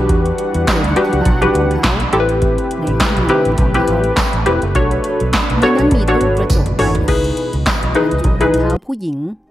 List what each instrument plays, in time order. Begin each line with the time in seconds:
Already playing: analog synth pad E3 G3 D4 F#5, analog polysynth D4 F#4 G4 B4
0.09 fingered electric bass E2, kick, closed hi-hat
0.26 closed hi-hat
0.38 closed hi-hat
0.54 fingered electric bass E2, closed hi-hat
0.67 kick, snare, clap, closed hi-hat, tambourine
0.83 fingered electric bass D2, closed hi-hat
0.96 analog polysynth D4 F#4 G4 B4, closed hi-hat
1.13 fingered electric bass C#2, closed hi-hat
1.25 fingered electric bass B1, kick, closed hi-hat
1.41 analog polysynth D4 F#4 G4 B4, closed hi-hat
1.55 fingered electric bass D2, closed hi-hat
1.71 closed hi-hat
1.84 fingered electric bass B1, kick, snare, clap, closed hi-hat, tambourine
2.00 closed hi-hat
2.13 fingered electric bass A1, analog synth pad C3 A3 G4 B4, analog polysynth C4 E4 G4 A4, closed hi-hat
2.20 analog polysynth B4
2.29 closed hi-hat
2.42 kick, closed hi-hat
2.58 closed hi-hat
2.71 closed hi-hat
2.87 fingered electric bass A1, closed hi-hat
3.00 kick, snare, clap, closed hi-hat, tambourine
3.17 fingered electric bass B1, closed hi-hat
3.29 analog polysynth C4 E4 G4 B4, closed hi-hat
3.45 fingered electric bass A1, closed hi-hat
3.58 fingered electric bass B1, kick, closed hi-hat
3.74 analog polysynth C4 E4 G4 B4, closed hi-hat
3.88 fingered electric bass A1, closed hi-hat
4.04 closed hi-hat
4.17 kick, snare, clap, closed hi-hat, tambourine
4.33 fingered electric bass A1, closed hi-hat
4.46 fingered electric bass E1, analog polysynth C4 E4 G4 B4, closed hi-hat
4.62 fingered electric bass F#1, closed hi-hat
4.75 fingered electric bass B1, analog synth pad B2 D4, analog polysynth D4 F#4 A4 C#5, kick, closed hi-hat
4.91 closed hi-hat
5.04 closed hi-hat
5.20 fingered electric bass B1, closed hi-hat
5.33 kick, snare, clap, closed hi-hat, tambourine
5.50 fingered electric bass B1, closed hi-hat
5.62 analog polysynth D4 F#4 A4 C#5, closed hi-hat
5.79 fingered electric bass B1, closed hi-hat
5.91 fingered electric bass A1, kick, closed hi-hat
6.08 analog polysynth D4 F#4 A4 C#5, closed hi-hat
6.21 fingered electric bass G#1, closed hi-hat
6.37 closed hi-hat
6.50 fingered electric bass F#1, kick, closed hi-hat, high tom, tambourine
6.66 closed hi-hat, mid tom
6.79 fingered electric bass G#1, analog polysynth D4 F#4 A4 C#5, mid tom, open hi-hat
6.95 closed hi-hat, floor tom
7.08 fingered electric bass C#2, analog synth pad E3 D#5, analog polysynth D#4 E4 G#4 B4, kick, crash
7.24 closed hi-hat
7.37 closed hi-hat
7.53 fingered electric bass C#2, closed hi-hat
7.66 kick, snare, clap, closed hi-hat, tambourine
7.83 fingered electric bass B1, closed hi-hat
7.95 analog polysynth D#4 E4 G#4 B4, closed hi-hat
8.11 fingered electric bass C#2, closed hi-hat
8.24 fingered electric bass B1, kick, closed hi-hat
8.41 analog polysynth D#4 E4 G#4 B4, closed hi-hat
8.54 fingered electric bass B1, closed hi-hat
8.70 closed hi-hat